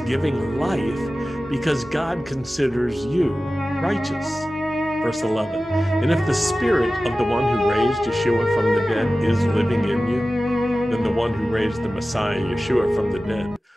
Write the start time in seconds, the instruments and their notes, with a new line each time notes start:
Already playing: harp B1 F#2 F#4 D#5, cello D#4
0.11 harp F#1, cello A#3
0.38 harp C#2
0.64 harp F#4
0.89 harp C#5
1.14 harp C#6
1.42 harp C#5
1.67 harp C#6
1.92 harp C#5
2.17 harp C#6
2.43 harp F#4
2.70 harp C#2
2.97 harp F#4
3.21 harp G1, cello C#4
3.47 harp G2
3.72 harp A#4
3.98 harp D#5
4.23 cello D#4, harp A#5
4.49 harp D#5
4.74 harp A#5
4.99 harp D#5
5.22 cello E4, harp A#5
5.46 harp A#4
5.69 harp G2
5.93 harp A#4
6.17 harp G#1, cello F#4
6.41 harp D#2
6.65 harp B4
6.88 harp D#5
7.12 cello G#4, harp G#5
7.36 harp D#5
7.60 harp G#5
7.85 harp D#5
8.09 harp G#1, cello A#4
8.33 harp G#2
8.55 harp A#4
8.79 harp E5
9.01 harp G1, cello A#3
9.25 harp G2
9.48 harp G4
9.71 harp E5
9.95 cello B3, harp C#6
10.20 harp E5
10.47 harp C#6
10.73 harp E5
11.01 harp D#2, cello A#3
11.28 harp A#2
11.55 harp G4
11.83 harp E5
12.11 harp G#1, cello A#3
12.40 harp D#2
12.67 harp G#4
12.95 harp D#5
13.24 cello G#3, harp B5
13.51 harp D#5